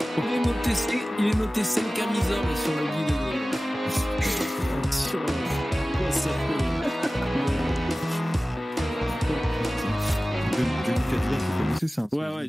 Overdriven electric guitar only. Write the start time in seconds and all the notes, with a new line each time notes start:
Already playing: E3 B3
0.00 D#4
0.22 G#4
0.44 D#4
0.66 G#4
0.89 B3
1.11 G#3
1.33 B2
1.55 B3
1.78 D#4
2.00 A#4
2.21 D#4
2.43 A#4
2.65 B3
2.88 G#2
3.08 G#2
3.31 C4
3.53 D#4
3.74 G#4
3.95 D#4
4.18 G#4
4.40 C4
4.61 F#3
4.83 C#3
5.05 B3
5.28 E4
5.50 G#4
5.71 E4
5.94 G#4
6.16 B3
6.38 G#3
6.60 E3
6.82 B3
7.04 D#4
7.26 G#4
7.47 D#4
7.68 G#4
7.90 B3
8.12 G#3
8.35 B2
8.57 B3
8.79 D#4
9.00 A#4
9.22 D#4
9.44 A#4
9.66 B3
9.87 G#2
10.10 G#2
10.31 F#3
10.53 C4
10.75 F#4
10.97 C4
11.20 F#4
11.40 F#3
11.61 D#3